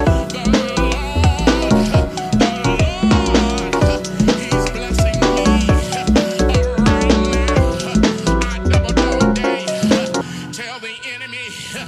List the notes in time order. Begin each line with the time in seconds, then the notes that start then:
Already playing: F#3 E5
0.06 A1 C4 E4 G4 B4 E5, kick
0.30 open hi-hat
0.45 A1, closed hi-hat, high conga
0.53 C5, snare
0.68 closed hi-hat
0.77 A1 C4 E4 G4 B4, open hi-hat
0.92 finger snap, closed hi-hat
1.15 E2
1.24 F#5, finger snap, kick, open hi-hat
1.39 A1, closed hi-hat
1.47 C4 E4 G4 B4, snare
1.62 D#5, closed hi-hat
1.70 D#1 C#4 F4 F#4 A#4, open hi-hat, high conga
1.86 closed hi-hat
1.94 D#1 C#4 F4 F#4 A#4 D#5, kick
2.17 F#5, open hi-hat
2.32 D#1, closed hi-hat, high conga
2.41 F5, snare
2.56 closed hi-hat
2.64 D#1 C#4 F4 F#4 A#4, open hi-hat
2.79 D#5, finger snap, kick, closed hi-hat
3.03 C#2, high conga
3.11 C#4 F4 F#4 A#4, finger snap, kick, snare, open hi-hat
3.26 A#1, closed hi-hat
3.35 snare, high conga
3.50 closed hi-hat
3.58 D#1, open hi-hat
3.73 C#4 F4 F#4 A#4, finger snap, closed hi-hat
3.81 E1 D4 F#4 G4 B4 D5, kick, cabasa
3.96 cabasa
4.05 open hi-hat, cabasa
4.20 E1, closed hi-hat, high conga, cabasa
4.28 B4, snare, cabasa
4.43 closed hi-hat
4.51 E1 D4 F#4 G4 B4, open hi-hat, cabasa
4.67 finger snap, closed hi-hat, cabasa
4.75 cabasa
4.90 B1, cabasa
4.99 E5, finger snap, kick, open hi-hat, cabasa
5.14 E1, closed hi-hat, cabasa
5.22 D4 F#4 G4 B4, snare, cabasa
5.37 D5, closed hi-hat, cabasa
5.45 B1 D4 F#4 A4 C#5, open hi-hat, high conga, cabasa
5.61 closed hi-hat, cabasa
5.69 B1 D4 F#4 A4 C#5 D5, kick, cabasa
5.84 cabasa
5.92 F#5, open hi-hat, cabasa
6.07 B1, closed hi-hat, high conga, cabasa
6.16 D5, snare, cabasa
6.31 closed hi-hat
6.39 B1 D4 F#4 A4 C#5, open hi-hat, cabasa
6.54 B4, finger snap, kick, closed hi-hat, cabasa
6.63 cabasa
6.78 F#1, high conga, cabasa
6.86 D4 F#4 A4 C#5, finger snap, kick, snare, open hi-hat, cabasa
7.01 B1, closed hi-hat, cabasa
7.10 snare, high conga, cabasa
7.25 closed hi-hat, cabasa
7.33 B1, open hi-hat, cabasa
7.48 D4 F#4 A4 C#5, finger snap, closed hi-hat, cabasa
7.56 A1 C4 E4 G4 B4 C5, kick, cabasa
7.71 cabasa
7.80 open hi-hat, cabasa
7.95 A1, closed hi-hat, high conga, cabasa
8.03 A4, snare, cabasa
8.18 closed hi-hat
8.27 A1 C4 E4 G4 B4, open hi-hat, cabasa
8.42 finger snap, closed hi-hat, cabasa
8.50 cabasa
8.65 E2, cabasa
8.74 D5, finger snap, kick, open hi-hat, cabasa
8.89 A1, closed hi-hat, cabasa
8.97 C4 E4 G4 B4, snare, cabasa
9.12 C5, closed hi-hat, cabasa
9.20 D#1 C#4 F4 F#4 A#4, open hi-hat, high conga, cabasa
9.36 closed hi-hat, cabasa
9.44 C#4 F4 F#4 A#4 C5, cabasa
9.59 cabasa
9.67 D#5, open hi-hat, cabasa
9.83 closed hi-hat, high conga, cabasa
9.91 C5, snare, cabasa
10.06 closed hi-hat, cabasa
10.14 C#4 F4 F#4 A#4, open hi-hat, cabasa